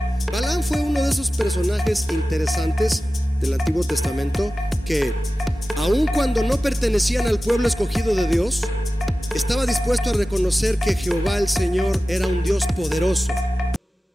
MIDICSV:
0, 0, Header, 1, 3, 480
1, 0, Start_track
1, 0, Tempo, 451128
1, 782, Time_signature, 4, 2, 24, 8
1, 14640, End_track
2, 0, Start_track
2, 0, Title_t, "Sub bass"
2, 0, Program_c, 0, 38
2, 0, Note_on_c, 0, 35, 84
2, 765, Note_off_c, 0, 35, 0
2, 787, Note_on_c, 0, 37, 89
2, 4609, Note_off_c, 0, 37, 0
2, 4621, Note_on_c, 0, 32, 90
2, 8446, Note_off_c, 0, 32, 0
2, 8456, Note_on_c, 0, 32, 90
2, 12283, Note_off_c, 0, 32, 0
2, 12303, Note_on_c, 0, 35, 87
2, 14640, Note_off_c, 0, 35, 0
2, 14640, End_track
3, 0, Start_track
3, 0, Title_t, "Drums"
3, 219, Note_on_c, 9, 82, 55
3, 297, Note_on_c, 9, 37, 99
3, 325, Note_off_c, 9, 82, 0
3, 403, Note_off_c, 9, 37, 0
3, 459, Note_on_c, 9, 77, 53
3, 459, Note_on_c, 9, 82, 45
3, 565, Note_off_c, 9, 77, 0
3, 565, Note_off_c, 9, 82, 0
3, 700, Note_on_c, 9, 82, 54
3, 779, Note_off_c, 9, 82, 0
3, 779, Note_on_c, 9, 77, 54
3, 779, Note_on_c, 9, 82, 59
3, 785, Note_on_c, 9, 36, 120
3, 886, Note_off_c, 9, 77, 0
3, 886, Note_off_c, 9, 82, 0
3, 891, Note_off_c, 9, 36, 0
3, 1017, Note_on_c, 9, 77, 38
3, 1124, Note_off_c, 9, 77, 0
3, 1181, Note_on_c, 9, 82, 60
3, 1184, Note_on_c, 9, 36, 102
3, 1288, Note_off_c, 9, 82, 0
3, 1291, Note_off_c, 9, 36, 0
3, 1419, Note_on_c, 9, 82, 58
3, 1499, Note_on_c, 9, 37, 102
3, 1526, Note_off_c, 9, 82, 0
3, 1606, Note_off_c, 9, 37, 0
3, 1742, Note_on_c, 9, 82, 56
3, 1849, Note_off_c, 9, 82, 0
3, 1906, Note_on_c, 9, 77, 39
3, 1906, Note_on_c, 9, 82, 34
3, 1985, Note_on_c, 9, 36, 106
3, 2012, Note_off_c, 9, 77, 0
3, 2012, Note_off_c, 9, 82, 0
3, 2092, Note_off_c, 9, 36, 0
3, 2146, Note_on_c, 9, 82, 57
3, 2226, Note_off_c, 9, 82, 0
3, 2226, Note_on_c, 9, 37, 105
3, 2226, Note_on_c, 9, 82, 56
3, 2332, Note_off_c, 9, 37, 0
3, 2332, Note_off_c, 9, 82, 0
3, 2631, Note_on_c, 9, 77, 56
3, 2708, Note_off_c, 9, 77, 0
3, 2708, Note_on_c, 9, 77, 55
3, 2708, Note_on_c, 9, 82, 59
3, 2815, Note_off_c, 9, 77, 0
3, 2815, Note_off_c, 9, 82, 0
3, 2953, Note_on_c, 9, 77, 36
3, 3060, Note_off_c, 9, 77, 0
3, 3106, Note_on_c, 9, 36, 64
3, 3108, Note_on_c, 9, 82, 60
3, 3212, Note_off_c, 9, 36, 0
3, 3214, Note_off_c, 9, 82, 0
3, 3349, Note_on_c, 9, 82, 55
3, 3455, Note_off_c, 9, 82, 0
3, 3666, Note_on_c, 9, 82, 57
3, 3773, Note_off_c, 9, 82, 0
3, 3826, Note_on_c, 9, 77, 37
3, 3826, Note_on_c, 9, 82, 34
3, 3904, Note_on_c, 9, 36, 109
3, 3933, Note_off_c, 9, 77, 0
3, 3933, Note_off_c, 9, 82, 0
3, 4010, Note_off_c, 9, 36, 0
3, 4067, Note_on_c, 9, 82, 59
3, 4144, Note_off_c, 9, 82, 0
3, 4144, Note_on_c, 9, 37, 110
3, 4144, Note_on_c, 9, 82, 59
3, 4251, Note_off_c, 9, 37, 0
3, 4251, Note_off_c, 9, 82, 0
3, 4303, Note_on_c, 9, 36, 112
3, 4307, Note_on_c, 9, 77, 53
3, 4409, Note_off_c, 9, 36, 0
3, 4413, Note_off_c, 9, 77, 0
3, 4624, Note_on_c, 9, 36, 127
3, 4629, Note_on_c, 9, 77, 52
3, 4629, Note_on_c, 9, 82, 59
3, 4730, Note_off_c, 9, 36, 0
3, 4735, Note_off_c, 9, 77, 0
3, 4735, Note_off_c, 9, 82, 0
3, 4866, Note_on_c, 9, 77, 34
3, 4973, Note_off_c, 9, 77, 0
3, 5023, Note_on_c, 9, 36, 110
3, 5023, Note_on_c, 9, 82, 59
3, 5129, Note_off_c, 9, 36, 0
3, 5129, Note_off_c, 9, 82, 0
3, 5263, Note_on_c, 9, 82, 55
3, 5341, Note_on_c, 9, 37, 111
3, 5370, Note_off_c, 9, 82, 0
3, 5447, Note_off_c, 9, 37, 0
3, 5582, Note_on_c, 9, 82, 54
3, 5689, Note_off_c, 9, 82, 0
3, 5745, Note_on_c, 9, 77, 38
3, 5745, Note_on_c, 9, 82, 32
3, 5821, Note_on_c, 9, 36, 113
3, 5851, Note_off_c, 9, 77, 0
3, 5851, Note_off_c, 9, 82, 0
3, 5927, Note_off_c, 9, 36, 0
3, 5981, Note_on_c, 9, 82, 57
3, 6064, Note_off_c, 9, 82, 0
3, 6064, Note_on_c, 9, 37, 110
3, 6064, Note_on_c, 9, 82, 56
3, 6171, Note_off_c, 9, 37, 0
3, 6171, Note_off_c, 9, 82, 0
3, 6463, Note_on_c, 9, 77, 53
3, 6542, Note_off_c, 9, 77, 0
3, 6542, Note_on_c, 9, 77, 52
3, 6542, Note_on_c, 9, 82, 55
3, 6649, Note_off_c, 9, 77, 0
3, 6649, Note_off_c, 9, 82, 0
3, 6781, Note_on_c, 9, 77, 35
3, 6887, Note_off_c, 9, 77, 0
3, 6938, Note_on_c, 9, 36, 64
3, 6938, Note_on_c, 9, 82, 58
3, 7044, Note_off_c, 9, 36, 0
3, 7045, Note_off_c, 9, 82, 0
3, 7178, Note_on_c, 9, 82, 55
3, 7285, Note_off_c, 9, 82, 0
3, 7496, Note_on_c, 9, 82, 55
3, 7602, Note_off_c, 9, 82, 0
3, 7654, Note_on_c, 9, 77, 36
3, 7654, Note_on_c, 9, 82, 32
3, 7739, Note_on_c, 9, 36, 112
3, 7760, Note_off_c, 9, 77, 0
3, 7760, Note_off_c, 9, 82, 0
3, 7845, Note_off_c, 9, 36, 0
3, 7896, Note_on_c, 9, 82, 56
3, 7976, Note_off_c, 9, 82, 0
3, 7976, Note_on_c, 9, 37, 110
3, 7976, Note_on_c, 9, 82, 55
3, 8082, Note_off_c, 9, 37, 0
3, 8082, Note_off_c, 9, 82, 0
3, 8136, Note_on_c, 9, 77, 50
3, 8140, Note_on_c, 9, 36, 109
3, 8242, Note_off_c, 9, 77, 0
3, 8246, Note_off_c, 9, 36, 0
3, 8460, Note_on_c, 9, 36, 122
3, 8462, Note_on_c, 9, 77, 52
3, 8462, Note_on_c, 9, 82, 53
3, 8567, Note_off_c, 9, 36, 0
3, 8568, Note_off_c, 9, 77, 0
3, 8568, Note_off_c, 9, 82, 0
3, 8701, Note_on_c, 9, 77, 34
3, 8807, Note_off_c, 9, 77, 0
3, 8859, Note_on_c, 9, 36, 107
3, 8860, Note_on_c, 9, 82, 55
3, 8966, Note_off_c, 9, 36, 0
3, 8967, Note_off_c, 9, 82, 0
3, 9103, Note_on_c, 9, 82, 53
3, 9183, Note_on_c, 9, 37, 108
3, 9209, Note_off_c, 9, 82, 0
3, 9290, Note_off_c, 9, 37, 0
3, 9426, Note_on_c, 9, 82, 52
3, 9532, Note_off_c, 9, 82, 0
3, 9585, Note_on_c, 9, 77, 36
3, 9585, Note_on_c, 9, 82, 31
3, 9662, Note_on_c, 9, 36, 107
3, 9692, Note_off_c, 9, 77, 0
3, 9692, Note_off_c, 9, 82, 0
3, 9768, Note_off_c, 9, 36, 0
3, 9823, Note_on_c, 9, 82, 55
3, 9907, Note_off_c, 9, 82, 0
3, 9907, Note_on_c, 9, 37, 106
3, 9907, Note_on_c, 9, 82, 54
3, 10013, Note_off_c, 9, 37, 0
3, 10013, Note_off_c, 9, 82, 0
3, 10302, Note_on_c, 9, 77, 51
3, 10378, Note_off_c, 9, 77, 0
3, 10378, Note_on_c, 9, 77, 52
3, 10378, Note_on_c, 9, 82, 53
3, 10484, Note_off_c, 9, 77, 0
3, 10484, Note_off_c, 9, 82, 0
3, 10622, Note_on_c, 9, 77, 36
3, 10729, Note_off_c, 9, 77, 0
3, 10784, Note_on_c, 9, 36, 60
3, 10788, Note_on_c, 9, 82, 55
3, 10890, Note_off_c, 9, 36, 0
3, 10894, Note_off_c, 9, 82, 0
3, 11025, Note_on_c, 9, 82, 52
3, 11131, Note_off_c, 9, 82, 0
3, 11341, Note_on_c, 9, 82, 53
3, 11447, Note_off_c, 9, 82, 0
3, 11505, Note_on_c, 9, 77, 37
3, 11505, Note_on_c, 9, 82, 32
3, 11585, Note_on_c, 9, 36, 104
3, 11611, Note_off_c, 9, 77, 0
3, 11611, Note_off_c, 9, 82, 0
3, 11691, Note_off_c, 9, 36, 0
3, 11741, Note_on_c, 9, 82, 54
3, 11821, Note_off_c, 9, 82, 0
3, 11821, Note_on_c, 9, 37, 101
3, 11821, Note_on_c, 9, 82, 53
3, 11928, Note_off_c, 9, 37, 0
3, 11928, Note_off_c, 9, 82, 0
3, 11982, Note_on_c, 9, 77, 53
3, 11984, Note_on_c, 9, 36, 102
3, 12089, Note_off_c, 9, 77, 0
3, 12091, Note_off_c, 9, 36, 0
3, 12297, Note_on_c, 9, 77, 55
3, 12297, Note_on_c, 9, 82, 56
3, 12305, Note_on_c, 9, 36, 115
3, 12404, Note_off_c, 9, 77, 0
3, 12404, Note_off_c, 9, 82, 0
3, 12412, Note_off_c, 9, 36, 0
3, 12541, Note_on_c, 9, 77, 37
3, 12647, Note_off_c, 9, 77, 0
3, 12699, Note_on_c, 9, 82, 56
3, 12706, Note_on_c, 9, 36, 103
3, 12806, Note_off_c, 9, 82, 0
3, 12812, Note_off_c, 9, 36, 0
3, 12941, Note_on_c, 9, 82, 54
3, 13019, Note_on_c, 9, 37, 99
3, 13047, Note_off_c, 9, 82, 0
3, 13125, Note_off_c, 9, 37, 0
3, 13260, Note_on_c, 9, 82, 55
3, 13367, Note_off_c, 9, 82, 0
3, 13424, Note_on_c, 9, 77, 40
3, 13424, Note_on_c, 9, 82, 31
3, 13505, Note_on_c, 9, 36, 102
3, 13531, Note_off_c, 9, 77, 0
3, 13531, Note_off_c, 9, 82, 0
3, 13611, Note_off_c, 9, 36, 0
3, 13663, Note_on_c, 9, 82, 57
3, 13744, Note_off_c, 9, 82, 0
3, 13744, Note_on_c, 9, 37, 103
3, 13744, Note_on_c, 9, 82, 57
3, 13850, Note_off_c, 9, 37, 0
3, 13850, Note_off_c, 9, 82, 0
3, 14144, Note_on_c, 9, 77, 57
3, 14224, Note_off_c, 9, 77, 0
3, 14224, Note_on_c, 9, 77, 57
3, 14224, Note_on_c, 9, 82, 58
3, 14330, Note_off_c, 9, 77, 0
3, 14330, Note_off_c, 9, 82, 0
3, 14465, Note_on_c, 9, 77, 39
3, 14571, Note_off_c, 9, 77, 0
3, 14640, End_track
0, 0, End_of_file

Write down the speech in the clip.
Balaam fue uno de esos personajes interesantes del Antiguo Testamento que, aun cuando no pertenecían al pueblo escogido de Dios, estaba dispuesto a reconocer que Jehová el Señor era un Dios poderoso.